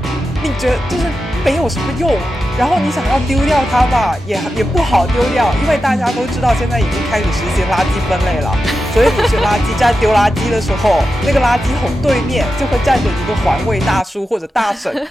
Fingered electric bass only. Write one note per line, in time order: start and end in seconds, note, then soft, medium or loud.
0.04 0.14 B1 medium
0.14 0.34 E1 medium
0.36 0.66 G1 medium
0.68 0.88 E1 medium
0.90 1.00 E1 medium
1.00 1.31 A1 medium
1.33 1.53 E1 medium
1.54 1.74 E1 medium
1.76 1.86 B1 medium
1.87 2.07 E1 medium
2.09 2.19 G1 medium
2.19 2.29 B1 medium
2.30 2.40 E1 medium
2.41 2.61 B1 medium
3.05 3.15 E1 medium
3.17 3.37 E1 medium
3.38 3.78 D2 medium
3.80 4.00 A1 medium
4.55 4.76 E1 medium
4.77 4.87 E1 medium
4.87 5.08 E1 medium
5.09 5.49 D2 medium
5.53 5.73 A1 medium
6.28 6.48 E1 medium
6.49 6.59 E1 medium
6.60 6.80 E1 medium
6.81 7.21 D2 medium
7.24 7.34 A1 medium
7.36 7.45 G1 medium
7.46 7.55 E1 loud
7.56 7.76 A1 medium
7.79 7.88 E1 loud
7.88 7.99 B1 medium
7.99 8.19 E1 medium
8.21 8.31 E1 medium
8.32 8.52 E1 medium
8.53 8.93 D2 medium
8.96 9.06 A1 medium
9.07 9.17 G1 medium
9.18 9.28 E1 medium
9.28 9.48 A1 loud
9.51 9.60 E1 medium
9.61 9.71 B1 medium
9.72 9.92 E1 medium
9.93 10.13 E1 medium
10.15 10.35 E1 medium
10.36 10.46 B1 medium
10.47 10.67 E1 medium
10.68 10.98 G1 medium
11.01 11.21 E1 medium
11.22 11.32 E1 medium
11.33 11.63 A1 medium
11.66 11.86 E1 medium
11.87 12.07 E1 medium
12.08 12.18 B1 medium
12.20 12.40 E1 medium
12.41 12.71 G1 medium
12.73 12.93 E1 medium
12.94 13.05 E1 medium
13.05 13.36 A1 medium
13.37 13.58 E1 medium
13.59 13.79 E1 medium
13.81 13.91 B1 medium
13.93 14.01 E1 medium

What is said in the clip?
你觉得就是没有什么用。然后你想要丢掉它嘛，也也不好丢掉，因为大家都知道现在已经开始实行垃圾分类了。所以你去垃圾站丢垃圾的时候，那个垃圾桶对面就会站着一个环卫大叔或者大婶，